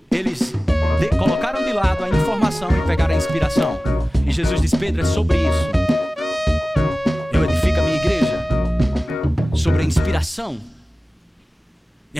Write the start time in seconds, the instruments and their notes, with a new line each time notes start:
0.12 snare
0.26 snare
0.41 snare
0.54 mid tom
0.68 analog synth bass D#2, trumpet C#5, muted clean electric guitar stroke, kick, closed hi-hat, muted conga
0.82 clean electric guitar C#4 F#4 A#4 D#5, closed hi-hat
0.97 closed hi-hat, muted conga
1.11 analog synth bass F#2, trumpet D#5, muted clean electric guitar stroke, kick, closed hi-hat
1.25 clean electric guitar C#4 F#4 A#4 D#5, snare, high conga
1.40 muted clean electric guitar stroke, closed hi-hat
1.53 clean electric guitar C#4 F#4 A#4 D#5, trumpet D#5, closed hi-hat
1.69 muted clean electric guitar stroke, closed hi-hat
1.83 analog synth bass D#2, trumpet C#5, kick, closed hi-hat
1.97 muted clean electric guitar stroke, snare, closed hi-hat
2.11 analog synth bass D#3, clean electric guitar C#4 F#4 A#4 D#5, trumpet A#4, kick, closed hi-hat, muted conga, low conga
2.25 muted clean electric guitar stroke, closed hi-hat
2.39 trumpet G#4, muted clean electric guitar stroke, snare, high conga
2.55 muted clean electric guitar stroke, closed hi-hat
2.68 analog synth bass D#2, clean electric guitar C#4 F#4 A#4 D#5, trumpet A#4, kick, open hi-hat, high conga
2.83 analog synth bass E2, muted clean electric guitar stroke, closed hi-hat
2.98 analog synth bass D#2, trumpet C#5, muted clean electric guitar stroke, kick, closed hi-hat, muted conga
3.11 clean electric guitar C#4 F#4 A#4 D#5, closed hi-hat
3.27 muted clean electric guitar stroke, closed hi-hat, muted conga
3.41 analog synth bass A#1, muted clean electric guitar stroke, kick, closed hi-hat
3.56 clean electric guitar C#4 F#4 A#4 D#5, snare, high conga
3.71 analog synth bass A#1, muted clean electric guitar stroke, closed hi-hat
3.84 analog synth bass A#1, clean electric guitar C#4 F#4 A#4 D#5, closed hi-hat, low conga
3.99 muted clean electric guitar stroke, closed hi-hat
4.14 analog synth bass C#2, kick, closed hi-hat, low conga
4.28 muted clean electric guitar stroke, snare, closed hi-hat
4.43 clean electric guitar C#4 F#4 A#4 D#5, kick, closed hi-hat, muted conga
4.57 analog synth bass D#2, muted clean electric guitar stroke, kick, closed hi-hat
4.72 muted clean electric guitar stroke, snare, high conga
4.86 analog synth bass D#2, muted clean electric guitar stroke, closed hi-hat
5.00 analog synth bass F2, clean electric guitar C#4 F#4 A#4 D#5, open hi-hat, high conga
5.16 analog synth bass E2, muted clean electric guitar stroke, closed hi-hat
5.30 analog synth bass D#2, trumpet C#5, muted clean electric guitar stroke, kick, closed hi-hat, muted conga
5.45 clean electric guitar C#4 F#4 A#4 D#5
5.59 muted clean electric guitar stroke, closed hi-hat, muted conga
5.73 analog synth bass F#2, trumpet D#5, muted clean electric guitar stroke, kick, closed hi-hat
5.88 clean electric guitar C#4 F#4 A#4 D#5, snare, high conga
6.03 muted clean electric guitar stroke, closed hi-hat
6.16 clean electric guitar C#4 F#4 A#4 D#5, trumpet D#5, closed hi-hat
6.32 muted clean electric guitar stroke, closed hi-hat
6.47 analog synth bass D#2, kick, closed hi-hat
6.61 muted clean electric guitar stroke
6.75 analog synth bass D#3, clean electric guitar C#4 F#4 A#4 D#5, trumpet C#5, kick, closed hi-hat, muted conga, low conga
6.90 muted clean electric guitar stroke, closed hi-hat
7.05 muted clean electric guitar stroke, snare, high conga
7.19 muted clean electric guitar stroke, closed hi-hat
7.33 analog synth bass D#2, clean electric guitar C#4 F#4 A#4 D#5, trumpet C#5, kick, snare, open hi-hat, high conga
7.48 analog synth bass E2, trumpet D#5, muted clean electric guitar stroke, closed hi-hat
7.62 analog synth bass D#2, muted clean electric guitar stroke, kick, closed hi-hat
7.77 clean electric guitar C#4 F#4 A#4 D#5, closed hi-hat
7.92 muted clean electric guitar stroke, closed hi-hat, muted conga
8.06 analog synth bass A#1, muted clean electric guitar stroke, kick, closed hi-hat
8.21 clean electric guitar C#4 F#4 A#4 D#5, snare, high conga
8.35 analog synth bass A#1, muted clean electric guitar stroke, closed hi-hat
8.50 analog synth bass A#1, clean electric guitar C#4 F#4 A#4 D#5, closed hi-hat, low conga
8.64 muted clean electric guitar stroke, closed hi-hat
8.80 analog synth bass C#2, kick, snare, low conga
8.93 muted clean electric guitar stroke, snare
9.08 clean electric guitar C#4 F#4 A#4 D#5, muted conga
9.23 analog synth bass D#2, muted clean electric guitar stroke, high tom
9.38 muted clean electric guitar stroke, mid tom, high conga
9.52 analog synth bass D#2, muted clean electric guitar stroke
9.66 analog synth bass F2, clean electric guitar C#4 F#4 A#4 D#5, floor tom, high conga
9.82 analog synth bass E2, muted clean electric guitar stroke, floor tom
9.96 analog synth bass D#2, clean electric guitar C#4 F#4 A#4 D#5, kick, crash, muted conga